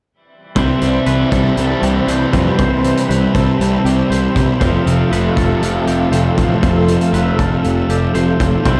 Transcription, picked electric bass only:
0.56 C2
0.82 C2
1.07 C2
1.32 C2
1.57 C2
1.82 C2
2.08 C2
2.33 F2
2.59 C2
3.10 C2
3.35 C2
3.60 C2
3.85 C2
4.10 C2
4.36 C2
4.61 F1
4.86 F1
5.12 F1
5.37 F1
5.62 F1
5.87 F1
6.12 F1
6.38 A1
6.63 F1
7.13 F1
7.39 F1
7.65 F1
7.89 F1
8.15 F1
8.40 F1
8.66 C2

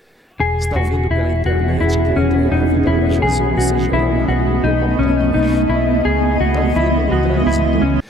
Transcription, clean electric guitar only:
0.40 G#4
0.76 F#4
1.11 E4
1.46 F#4
1.81 E4
2.16 C#4
2.52 D#4
2.87 E4
3.22 G#4
3.57 F#4
3.93 E4
4.28 F#4
4.64 D#4
4.99 C#4
5.34 D#4
5.70 E4
6.05 G#4
6.40 F#4
6.76 E4
7.12 F#4
7.47 E4
7.82 C#4

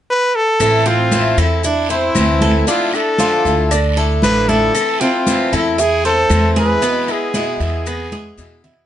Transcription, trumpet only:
0.10 B4
0.35 A4
0.87 F4
1.39 E4
1.65 D4
1.91 E4
2.68 F4
2.95 A4
4.23 B4
4.49 A4
5.01 F4
5.54 E4
5.80 G#4
6.06 A4
6.59 B4
7.11 G#4
7.63 G#4

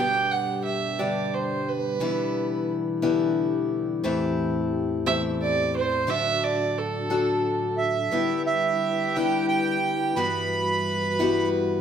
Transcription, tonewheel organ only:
Already playing: B2 D4 G4
0.00 G3
1.99 B2 E3 D4 G4
4.05 E2 A2 C4
6.09 F#3 D4 F#4
8.11 D3 G3 E4 B4
10.16 G2 E3 F#4

